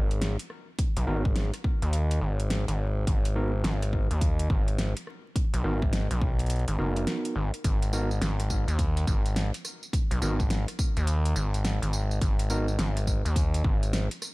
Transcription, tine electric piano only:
1.07 B3 D#4 F#4 A#4
3.36 B3 D#4 F#4 A#4
5.64 B3 D#4 F#4 A#4
6.78 B3 D#4 F#4 A#4
7.93 B3 D#4 F#4 A#4
10.22 B3 D#4 F#4 A#4
12.50 B3 D#4 F#4 A#4

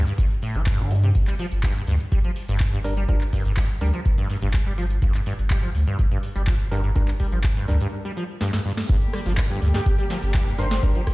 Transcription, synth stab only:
2.84 G3 D4 A#4
3.09 G3 D4 A#4
3.81 G3 D4 A#4
6.71 G3 D4 A#4
6.96 G3 D4 A#4
7.68 G3 D4 A#4
10.59 G3 D4 A#4
10.83 G3 D4 A#4

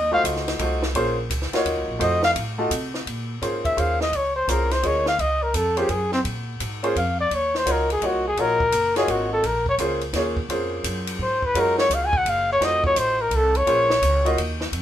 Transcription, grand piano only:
0.11 A3 D#4 F4 F#4 C5
0.59 A3 D#4 F4 F#4 C5
0.95 A#3 C#4 F4 G#4 C5
1.53 A#3 D#4 F4 F#4 C#5
1.99 A3 D#4 F4 F#4 C5
2.58 A3 D#4 F4 F#4 A4
3.42 A#3 C#4 F4 G#4 C5
3.77 A#3 C#4 F4 G#4 C5
4.48 A#3 C#4 F4 G#4 C5
4.82 A#3 C#4 F4 G#4 D#5
5.77 A#3 C#4 F4 G#4 C5
6.83 A#3 C#4 F4 G#4 C5
7.65 A#3 D#4 F4 F#4 C#5
8.02 A#3 D#4 F4 F#4 C#5
8.38 A#3 D#4 F4 F#4 C#5
8.95 A#3 D#4 F4 F#4 C#5
9.79 A#3 C#4 F4 G#4 C5
10.15 A#3 C#4 F4 G#4 C#5
10.50 A#3 C#4 F4 G#4 C5
11.55 G#3 C#4 F4 F#4 A#4
12.60 A3 D#4 F4 F#4 C5
13.66 A#3 C#4 F4 G#4 C5
14.25 A#3 D#4 F4 F#4 D#5

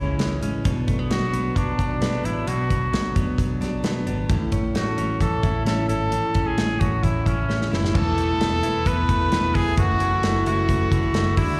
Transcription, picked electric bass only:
Already playing: C#2
0.18 C#2
0.42 A1
0.65 B1
1.10 B1
1.33 B1
1.56 B1
1.79 B1
2.01 B1
2.24 A1
2.46 B1
2.93 B1
3.16 B1
3.38 B1
3.60 B1
3.83 B1
4.07 G#1
4.29 A1
4.75 A1
4.98 A1
5.20 A1
5.43 A1
5.66 A1
5.89 G#1
6.12 A1
6.58 A1
6.81 A1
7.04 A1
7.26 A1
7.50 A1
7.72 F#1
7.95 E1
8.42 E1
8.64 E1
8.86 E1
9.09 E1
9.33 E1
9.55 E1
9.78 F#1
10.23 F#1
10.47 F#1
10.69 F#1
10.92 F#1
11.14 F#1
11.37 D2

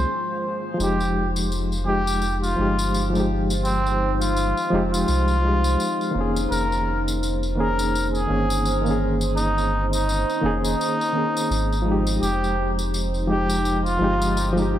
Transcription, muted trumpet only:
Already playing: C5
0.81 G4
1.87 G4
2.43 F4
3.65 C4
4.21 F4
4.93 F4
6.51 A#4
7.58 A#4
8.14 G#4
9.36 D#4
9.93 D#4
10.64 D#4
12.22 G4
13.30 G4
13.86 F4

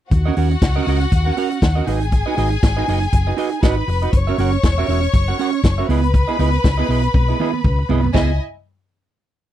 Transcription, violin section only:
0.11 F#4 F#5
1.87 G#4 G#5
3.62 B4 B5
4.13 C#5 C#6
5.88 B4 B5
8.14 E4 D#5 G#5

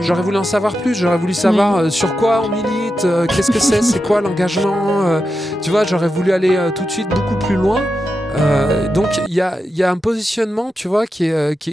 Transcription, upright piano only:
Already playing: B4
2.00 G#4
2.64 B4
3.29 C#5
3.93 A#4
4.57 A#4
4.73 G#4
5.06 G4
6.49 G4
7.12 B4
7.76 C#5
8.41 D#5
9.04 D#5

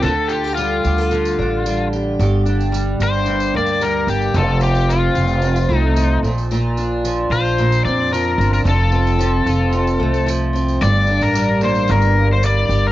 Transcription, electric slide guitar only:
0.02 A4
0.28 G4
0.55 F4
3.03 C5
3.57 D5
3.82 A#4
4.09 G4
4.36 A4
4.63 G4
4.89 F4
5.77 D#4
7.32 C5
7.85 D5
8.13 A#4
8.54 A#4
8.69 A4
10.83 D5
11.23 A#4
11.65 C5
11.91 A#4
12.33 C5
12.46 D5
12.87 A#4

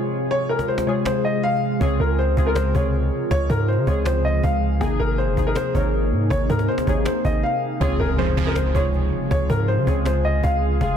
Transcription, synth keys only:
Already playing: C3 G#3 F4 G#4
0.86 C3 G#3 F4 G#4
1.80 C#3 C4 F4 G#4
2.36 C#3 C4 F4 G#4
2.45 C#3 C4 F4 A#4
2.73 C3 C#3 F4 G#4
3.86 C#3 C4 F4 G#4
4.80 C3 A#3 D#4 G#4
5.36 C3 A#3 D#4 G#4
5.45 C3 A#3 D#4 G#4
5.73 C3 A#3 D#4 A#4
6.86 C3 A#3 D#4 G#4
7.80 C#3 C4 F4 G#4
8.36 C#3 C4 F4 G#4
8.45 C#3 C4 F4 G#4
8.73 C3 C#3 F4 G#4
9.86 C#3 C4 F4 G#4
10.80 C3 G#3 F4 G#4

